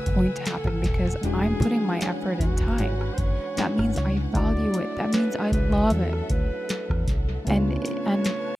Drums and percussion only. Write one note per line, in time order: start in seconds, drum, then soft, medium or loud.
0.06 kick loud
0.06 closed hi-hat medium
0.46 snare loud
0.46 closed hi-hat medium
0.66 kick loud
0.66 cross-stick loud
0.84 kick loud
0.84 snare medium
0.84 closed hi-hat medium
1.23 closed hi-hat medium
1.62 closed hi-hat medium
2.01 snare loud
2.01 closed hi-hat medium
2.40 kick loud
2.40 closed hi-hat medium
2.61 kick medium
2.78 closed hi-hat medium
3.01 cross-stick medium
3.18 kick loud
3.18 closed hi-hat medium
3.57 snare loud
3.57 closed hi-hat medium
3.79 cross-stick loud
3.96 snare medium
3.96 closed hi-hat medium
4.35 kick loud
4.35 closed hi-hat medium
4.74 closed hi-hat medium
5.13 snare loud
5.13 closed hi-hat medium
5.52 kick loud
5.52 closed hi-hat medium
5.73 kick medium
5.90 closed hi-hat medium
6.13 cross-stick medium
6.30 kick medium
6.30 closed hi-hat medium
6.69 snare loud
6.69 closed hi-hat medium
6.90 kick loud
6.90 cross-stick loud
7.07 kick loud
7.07 snare medium
7.07 closed hi-hat medium
7.47 closed hi-hat medium
7.85 closed hi-hat medium
8.25 snare loud
8.25 closed hi-hat medium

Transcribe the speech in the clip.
going to happen because I'm putting my effort and time. That means I value it. That means I love it. And, eh, and,